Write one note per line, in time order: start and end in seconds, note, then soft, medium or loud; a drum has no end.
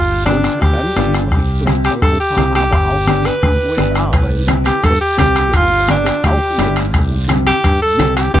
0.00 0.47 G1 loud
0.00 0.24 F4 medium
0.26 0.51 B3 medium
0.26 0.63 D4 medium
0.26 0.51 D4 medium
0.26 0.51 G4 medium
0.26 bombo rim medium
0.26 high conga medium
0.26 short guiro medium
0.44 bombo rim medium
0.44 short guiro medium
0.61 0.76 D2 medium
0.61 1.14 G4 medium
0.61 bombo low medium
0.61 bombo rim medium
0.61 high conga soft
0.61 long guiro medium
0.96 1.32 G1 medium
0.96 1.21 B3 medium
0.96 1.21 D4 medium
0.96 1.21 F4 medium
0.96 bombo rim medium
0.96 high conga medium
0.96 short guiro medium
1.14 bombo rim medium
1.14 short guiro medium
1.31 1.88 C2 loud
1.31 bombo low medium
1.31 bombo rim medium
1.31 high conga soft
1.31 long guiro medium
1.66 1.91 C4 medium
1.66 1.91 E4 medium
1.66 1.92 G4 medium
1.66 bombo rim medium
1.66 high conga medium
1.66 short guiro medium
1.84 1.93 G4 medium
1.84 bombo rim medium
1.84 short guiro medium
2.02 2.16 G2 medium
2.02 2.19 A4 medium
2.02 bombo low medium
2.02 bombo rim medium
2.02 high conga soft
2.02 long guiro medium
2.20 2.53 G4 medium
2.37 2.73 C2 medium
2.37 2.61 C4 medium
2.37 2.62 E4 medium
2.37 2.62 G4 medium
2.37 bombo rim medium
2.37 high conga medium
2.37 short guiro medium
2.55 3.27 G4 medium
2.55 bombo rim medium
2.55 short guiro medium
2.72 3.29 G1 medium
2.72 bombo low medium
2.72 bombo rim medium
2.72 high conga soft
2.72 long guiro medium
3.07 3.32 B3 medium
3.07 3.32 D4 medium
3.07 3.32 G4 medium
3.07 bombo rim medium
3.07 high conga medium
3.07 short guiro medium
3.25 3.96 B4 medium
3.25 bombo rim medium
3.25 short guiro medium
3.42 3.57 D2 medium
3.42 bombo low medium
3.42 bombo rim medium
3.42 high conga soft
3.42 long guiro medium
3.77 4.14 G1 medium
3.77 4.02 B3 medium
3.77 4.02 D4 medium
3.77 4.03 G4 medium
3.77 bombo rim medium
3.77 high conga medium
3.77 short guiro medium
3.95 bombo rim medium
3.95 short guiro medium
4.13 4.70 C2 medium
4.13 bombo low medium
4.13 bombo rim medium
4.13 high conga soft
4.13 high timbale medium
4.13 long guiro medium
4.47 4.72 C4 medium
4.47 4.72 E4 medium
4.47 4.73 G4 medium
4.47 bombo rim medium
4.47 high conga medium
4.47 high timbale medium
4.47 short guiro medium
4.65 4.86 G4 medium
4.65 bombo rim medium
4.65 high timbale medium
4.65 short guiro medium
4.82 4.97 G2 medium
4.82 5.00 A4 medium
4.82 bombo low medium
4.82 bombo rim medium
4.82 high conga soft
4.82 high timbale medium
4.82 long guiro medium
5.01 5.17 G4 medium
5.17 5.54 C2 medium
5.17 5.43 C4 medium
5.17 5.43 E4 medium
5.17 5.43 G4 medium
5.17 5.57 G4 loud
5.17 bombo low medium
5.17 bombo rim medium
5.17 high conga medium
5.17 high timbale medium
5.17 low timbale medium
5.17 short guiro medium
5.36 bombo rim medium
5.36 high timbale medium
5.36 short guiro medium
5.53 6.10 G1 medium
5.53 5.90 F4 medium
5.53 bombo low medium
5.53 bombo rim medium
5.53 high conga soft
5.53 high timbale medium
5.53 long guiro medium
5.88 6.13 B3 medium
5.88 6.13 D4 medium
5.88 6.27 D4 medium
5.88 6.13 G4 medium
5.88 bombo rim medium
5.88 high conga medium
5.88 high timbale medium
5.88 short guiro medium
6.06 bombo rim medium
6.06 high timbale medium
6.06 short guiro medium
6.24 6.38 D2 medium
6.24 6.77 G4 medium
6.24 bombo low medium
6.24 bombo rim medium
6.24 high conga soft
6.24 high timbale medium
6.24 long guiro medium
6.58 6.94 G1 medium
6.58 6.83 B3 medium
6.58 6.83 D4 medium
6.58 6.83 E4 medium
6.58 bombo rim medium
6.58 high conga medium
6.58 high timbale medium
6.58 low timbale medium
6.58 short guiro medium
6.76 bombo rim medium
6.76 high timbale medium
6.76 short guiro medium
6.94 7.50 C2 loud
6.94 bombo low medium
6.94 bombo rim medium
6.94 high conga soft
6.94 high timbale medium
6.94 long guiro medium
7.28 7.53 C4 medium
7.28 7.53 E4 medium
7.28 7.54 G4 medium
7.28 bombo rim medium
7.28 high conga medium
7.28 high timbale medium
7.28 short guiro medium
7.46 7.79 G4 medium
7.46 bombo rim medium
7.46 high timbale medium
7.46 short guiro medium
7.64 7.78 G2 medium
7.64 bombo low medium
7.64 bombo rim medium
7.64 high conga soft
7.64 high timbale medium
7.64 long guiro medium
7.82 8.14 A4 loud
7.99 8.27 C2 medium
7.99 8.23 C4 medium
7.99 8.24 E4 medium
7.99 8.24 G4 medium
7.99 bombo rim medium
7.99 high conga medium
7.99 high timbale medium
7.99 low timbale medium
7.99 short guiro medium
8.16 8.33 G4 medium
8.16 bombo rim medium
8.16 high timbale medium
8.16 short guiro medium
8.34 8.39 C2 medium
8.34 8.39 C4 medium
8.34 8.39 E4 medium
8.34 8.39 G4 medium
8.34 bombo low medium
8.34 high conga medium
8.34 high timbale medium
8.34 long guiro medium